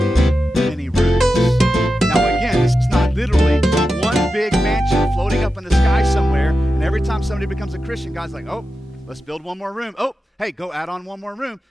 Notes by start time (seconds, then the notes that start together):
Already playing: C5
0.01 B3 E4 G4
0.15 D2 C3 G3 B3 E4 G4
0.54 E2 C3 G3 B3 E4 G4
0.94 F1 F3 A3 C4 E4 A4
1.20 B4
1.34 B1 F3 A3 C4 E4 A4
1.60 C5
1.74 A1 F3 A3 C4 E4 A4
2.01 E5
2.13 G1 D3 F3 B3 D4 G4 F5
2.52 B1 D3 F3 B3 D4 G4
2.92 C2 D3 F3 B3 D4 G4
3.32 D2 D3 F3 C4 D4 A4
3.39 A4
3.63 C5
3.72 D3 F3 C4 D4 A4
3.77 E5
3.89 D5
4.03 E5
4.12 D3 F3 C4 D4 A4 F5
4.52 G1 D3 F3 B3 D4 G4 G5
4.92 D3 F3 B3 D4 G4
5.30 D3 F3 B3 D4 G4
5.70 C2 C3 G3 B3 E4 G4 G5